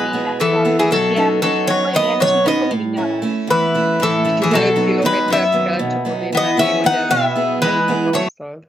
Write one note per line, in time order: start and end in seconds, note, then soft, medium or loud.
0.00 0.38 B2 medium
0.00 0.36 G#3 medium
0.00 0.36 B4 medium
0.13 0.55 B3 soft
0.13 0.55 E4 soft
0.13 0.55 G#4 soft
0.40 0.89 E3 medium
0.40 0.76 E3 medium
0.40 0.76 A4 medium
0.65 0.86 B3 soft
0.65 0.86 E4 soft
0.65 0.86 G#4 medium
0.79 0.91 E3 medium
0.79 0.91 G#4 medium
0.91 1.41 B2 medium
0.91 1.40 F#3 medium
0.91 1.39 A4 medium
1.16 1.41 B3 soft
1.16 1.41 C#4 soft
1.16 1.42 D#4 soft
1.42 1.67 F#3 medium
1.42 1.83 B3 soft
1.42 1.83 C#4 soft
1.42 1.84 D#4 medium
1.42 1.69 A4 medium
1.67 2.18 F#2 medium
1.67 1.93 F#3 medium
1.67 1.92 C#5 medium
1.93 2.35 B3 soft
1.93 2.18 B3 medium
1.93 2.35 C#4 soft
1.93 2.35 D#4 medium
1.93 2.19 D#5 loud
2.20 2.70 B2 medium
2.20 2.44 F#3 medium
2.20 2.45 C#5 loud
2.45 2.66 B3 soft
2.45 2.70 B3 medium
2.45 2.66 C#4 soft
2.45 2.66 D#4 soft
2.45 2.71 D#5 medium
2.71 3.21 A2 medium
2.97 3.21 A3 soft
2.97 3.21 C#4 soft
2.97 3.22 E4 medium
3.22 3.63 A3 medium
3.22 3.64 C#4 soft
3.22 3.64 E4 medium
3.47 3.98 E2 medium
3.47 3.97 E3 medium
3.47 4.02 B4 medium
3.75 4.16 A3 soft
3.75 4.16 C#4 soft
3.75 4.16 E4 soft
4.00 4.50 A2 medium
4.00 4.37 E3 medium
4.00 4.41 A4 medium
4.25 4.46 A3 soft
4.25 4.46 C#4 soft
4.25 4.46 E4 medium
4.42 4.52 E3 medium
4.42 4.54 G#4 medium
4.51 5.01 B2 medium
4.51 5.00 F#3 medium
4.55 5.01 A4 medium
4.76 5.01 F#3 soft
4.76 5.01 B3 soft
4.76 5.01 D#4 medium
5.02 5.44 F#3 soft
5.02 5.28 G#3 medium
5.02 5.44 B3 soft
5.02 5.44 D#4 medium
5.06 5.31 B4 medium
5.28 5.78 F#2 medium
5.28 6.03 B3 medium
5.32 6.04 E5 medium
5.52 5.95 D#3 soft
5.52 5.94 F#3 soft
5.52 5.95 B3 soft
5.79 6.30 B2 medium
6.05 6.26 F#3 soft
6.05 6.26 B3 soft
6.05 6.27 D#4 medium
6.32 6.82 E3 medium
6.32 6.57 B3 medium
6.37 6.59 D#5 medium
6.57 6.83 B3 soft
6.57 6.83 C#4 medium
6.57 6.84 E4 soft
6.57 6.84 G#4 medium
6.57 6.85 E5 medium
6.84 7.25 B3 medium
6.84 7.09 D#4 medium
6.84 7.26 E4 soft
6.84 7.25 G#4 medium
6.84 7.09 F#5 loud
7.11 7.60 B2 medium
7.11 7.58 B3 medium
7.11 7.58 E5 medium
7.36 7.77 B3 soft
7.36 7.77 E4 soft
7.36 7.77 G#4 soft
7.62 8.11 E3 medium
7.62 8.10 G#3 medium
7.62 8.14 B4 medium
7.88 8.08 B3 medium
7.88 8.08 E4 soft
7.88 8.09 G#4 soft
8.13 8.29 F#3 medium
8.13 8.29 A3 medium
8.13 8.29 C#5 medium